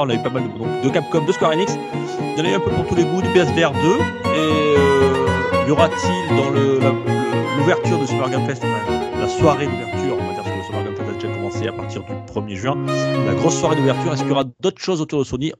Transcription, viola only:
0.11 0.16 F#4 medium
0.24 0.29 D#4 medium
0.37 0.45 F4 medium
0.64 0.88 F#4 medium
0.89 0.97 G#4 medium
1.15 1.21 A#4 medium
1.28 1.43 B4 medium
1.41 1.69 A#4 medium
1.67 1.93 G#4 medium
1.93 2.08 F4 medium
2.06 2.21 F#4 medium
2.20 2.46 G#4 medium
2.45 2.72 A#4 medium
2.71 2.85 F#4 medium
2.83 2.97 G#4 medium
2.97 3.22 F#4 medium
3.23 3.35 A#4 loud
3.36 3.41 F#4 medium
3.49 3.74 G#4 medium
3.74 3.99 A#4 medium
3.99 4.07 B4 medium
4.25 4.38 C#5 loud
4.37 4.49 D#5 medium
4.49 4.76 C#5 loud
4.75 5.02 B4 loud
5.01 5.15 G#4 medium
5.14 5.28 A#4 medium
5.27 5.52 B4 loud
5.52 5.60 C#5 loud
5.78 5.83 A#4 loud
5.91 5.96 B4 medium
6.04 6.12 A#4 loud
6.29 6.41 F4 loud
6.42 6.47 C#4 medium
6.55 6.63 D#4 medium
6.81 7.06 F4 medium
7.07 7.32 G#4 medium
7.32 7.38 A#4 medium
7.45 7.59 C5 medium
7.58 7.83 A#4 medium
7.84 8.10 G#4 medium
8.10 8.23 F4 medium
8.23 8.28 F#4 medium
8.36 8.44 G#4 medium
8.62 8.87 A#4 medium
8.88 8.93 F#4 medium
9.00 9.06 G#4 medium
9.13 9.39 F#4 medium
9.40 9.45 F#4 medium
9.53 9.58 D#4 medium
9.66 9.74 F4 medium
9.92 10.20 F#4 medium
10.18 10.44 G#4 medium
10.44 10.52 A#4 medium
10.72 11.01 G4 medium
10.99 12.08 F4 medium
12.62 13.11 F4 medium
13.15 13.66 F4 medium
13.66 14.20 D#4 medium
14.19 14.42 C#4 medium

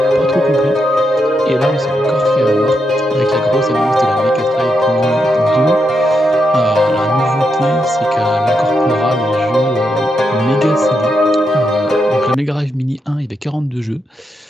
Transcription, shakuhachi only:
0.00 0.34 C5 medium
0.33 0.77 C#5 medium
0.75 1.19 C5 medium
1.17 1.28 A4 medium
1.28 1.76 A#4 medium
2.05 2.43 C5 medium
2.47 3.06 C5 medium
3.77 4.21 G5 medium
4.20 4.56 C5 medium
4.54 4.64 F5 medium
4.62 5.04 D#5 medium
5.06 5.86 D#5 medium
5.92 6.72 D#5 medium
6.78 7.12 C5 medium
7.10 7.22 G#5 medium
7.20 7.64 G5 medium
7.62 9.75 F5 medium
10.60 11.06 D5 medium
11.04 11.91 D#5 medium
11.90 12.05 B4 medium
12.05 12.34 C5 medium

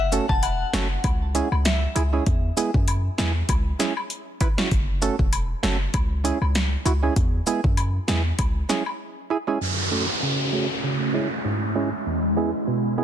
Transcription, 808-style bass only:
0.00 0.19 F#1 loud
0.29 0.64 E1 medium
0.73 0.98 F#1 medium
1.04 1.42 C#2 loud
1.52 1.87 C#2 medium
1.96 2.20 C#2 medium
2.27 2.51 E2 loud
2.74 3.09 F#2 medium
3.19 3.43 E2 loud
3.49 3.73 C#2 loud
4.72 5.09 F#1 loud
5.19 5.54 E1 medium
5.63 5.87 F#1 medium
5.94 6.32 C#2 loud
6.41 6.76 C#2 medium
6.86 7.10 C#2 medium
7.16 7.41 E2 loud
7.64 7.99 F#2 medium
8.08 8.32 E2 loud
8.39 8.63 C#2 loud

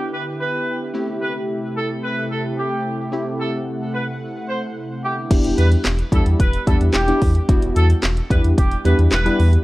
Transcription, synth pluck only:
0.00 0.90 B3 medium
0.00 0.90 D4 medium
0.00 0.90 E4 medium
0.00 0.90 G4 medium
0.94 3.08 A3 medium
0.94 3.08 C4 medium
0.94 3.09 E4 medium
0.94 3.09 G4 medium
3.12 4.99 A3 medium
3.12 5.00 C4 medium
3.12 5.00 E4 medium
3.12 5.00 G4 medium
5.30 5.67 G3 medium
5.30 5.68 B3 medium
5.30 5.68 D4 medium
5.30 5.68 E4 medium
5.30 5.68 G4 medium
6.12 6.37 G3 medium
6.12 6.37 B3 medium
6.12 6.37 D4 medium
6.12 6.37 E4 medium
6.12 6.37 G4 medium
6.67 6.85 G3 medium
6.67 6.85 B3 medium
6.67 6.86 D4 medium
6.67 6.86 E4 medium
6.67 6.86 G4 medium
7.08 7.26 G3 medium
7.08 7.26 B3 medium
7.08 7.27 D4 medium
7.08 7.27 E4 medium
7.08 7.27 G4 medium
7.49 7.86 G3 medium
7.49 7.86 B3 medium
7.49 7.86 D4 medium
7.49 7.86 E4 medium
7.49 7.86 F#4 loud
8.30 8.55 G3 medium
8.30 8.55 B3 medium
8.30 8.55 D4 medium
8.30 8.55 E4 medium
8.30 8.55 G4 medium
8.85 9.03 G3 medium
8.85 9.04 B3 medium
8.85 9.04 D4 medium
8.85 9.04 E4 medium
8.85 9.04 G4 medium
9.26 9.44 G3 medium
9.26 9.44 B3 medium
9.26 9.44 D4 medium
9.26 9.45 E4 medium
9.26 9.45 G4 medium

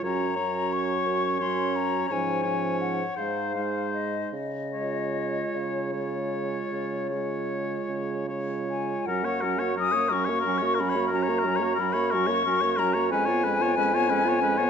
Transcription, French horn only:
0.02 0.37 F#3 soft
0.38 1.38 F#3 soft
1.41 2.09 F#3 soft
2.10 2.45 F3 soft
2.46 3.01 F3 soft
3.18 3.55 G#3 soft
3.56 4.32 G#3 soft
4.74 5.92 G#3 soft
5.94 7.09 G#3 soft
7.12 8.27 G#3 soft
8.29 9.06 G#3 soft
9.08 9.25 F#3 medium
9.24 9.44 A#3 soft
9.43 9.60 F#3 soft
9.59 9.75 A#3 soft
9.76 9.96 F#3 soft
9.94 10.12 A#3 soft
10.10 10.30 F#3 soft
10.29 10.45 A#3 medium
10.46 10.64 F#3 medium
10.63 10.82 A#3 medium
10.81 10.98 F#3 medium
10.97 11.12 A#3 soft
11.13 11.30 F#3 medium
11.29 11.46 A#3 soft
11.44 11.63 F#3 medium
11.62 11.78 A#3 medium
11.78 11.97 F#3 medium
11.95 12.15 A#3 medium
12.14 12.30 F#3 medium
12.29 12.46 A#3 medium
12.47 12.65 F#3 medium
12.63 12.81 A#3 medium
12.80 12.99 F#3 medium
12.97 13.12 A#3 medium
13.13 13.31 G#3 medium
13.29 13.46 B3 medium
13.45 13.63 G#3 medium
13.62 13.77 B3 medium
13.77 13.97 G#3 medium
13.96 14.12 B3 medium
14.10 14.28 G#3 medium
14.27 14.42 B3 medium
14.42 14.61 G#3 medium
14.59 14.69 B3 medium

